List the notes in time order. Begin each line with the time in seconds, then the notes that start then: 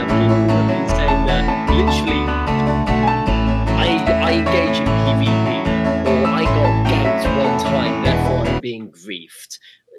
Already playing: E5
0.08 A1 A2 E3 A3 C#4 E4 C#5 E5 A5
0.29 A3 C#4 E4 C#5 E5 A5
0.48 A2 E3 F#3 A3 C#4 E4 C#5 E5 A5
0.68 A2 F#3 A3 C#4 E4 C#5 E5 A5
0.88 E1 A2 E3 A3 C#4 E4 C#5 E5 A5
1.08 A3 C#4 E4 C#5 E5 A5
1.27 A2 E3 A3 C#4 E4 C#5 E5 F#5 A5
1.47 A2 E3 A3 C#4 E4 C#5 E5 A5
1.67 D2 D3 A3 D4 F#4 D5 F#5 A5 B5
1.87 A3 D4 F#4 D5 F#5 A5
2.07 D2 D3 A3 B3 D4 F#4 D5 F#5 A5
2.26 D3 A3 B3 D4 F#4 D5 F#5 A5
2.46 C#2 D3 A3 D4 F#4 D5 F#5 A5
2.66 A3 D4 F#4 D5 F#5 A5
2.86 B1 D3 A3 D4 F#4 D5 F#5 A5
3.03 D3 F#4 D5 G#5
3.07 A3 D4 F#5 A5
3.26 A1 A2 E3 A3 C#4 E4 C#5 E5 A5
3.47 A3 C#4 E4 C#5 E5 A5
3.66 A2 E3 F#3 A3 C#4 E4 C#5 E5 A5
3.86 A2 F#3 A3 C#4 E4 C#5 E5 F#5 A5
4.06 E2 A2 E3 A3 C#4 E4 C#5 E5 A5
4.26 A3 C#4 E4 C#5 E5 G5
4.46 A2 E3 A3 C#4 E4 C#5 E5 A5
4.66 A2 E3 A3 C#4 E4 C#5 E5 A5
4.86 A1 A2 E3 A3 C#4 E4 C#5 E5 A5
5.05 A3 C#4 E4 C#5 E5 A5
5.25 A2 E3 F#3 A3 C#4 E4 C#5 E5 A5
5.45 A2 F#3 A3 C#4 E4 C#5 E5 A5
5.65 E2 A2 E3 A3 C#4 E4 C#5 E5 A5
5.84 A3 C#4 E4 C#5 E5 A5
6.05 A2 E3 A3 C#4 E4 C#5 E5 A5
6.25 A2 E3 A3 C#4 E4 C#5 E5 A5 E6
6.44 A1 A2 E3 A3 C#4 E4 C#5 E5 A5 C6
6.64 A3 C#4 E4 C#5 E5 A5
6.84 A2 E3 F#3 A3 C#4 E4 C#5 E5 G5 A5
7.04 A2 F#3 A3 C#4 E4 C#5 E5 A5
7.24 E2 A2 E3 A3 C#4 E4 C5 C#5 E5 A5
7.44 A3 C#4 E4 A4 C#5 E5 F#5
7.64 A2 E3 A3 C#4 E4 C#5 E5 B5
7.85 A2 E3 A3 C#4 E4 C#5 E5 A5
8.05 E1 E2 B2 E3 G#3 D4 E4 B4 E5 G#5
8.25 E3 G#3 D4 E4 B4 E5 G#5
8.45 E2 B2 C#3 E3 G#3 D4 E4 B4 E5 G#5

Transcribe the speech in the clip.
that people have been saying that literally I I engage in PvP or I got ganked one time, therefore I'm being griefed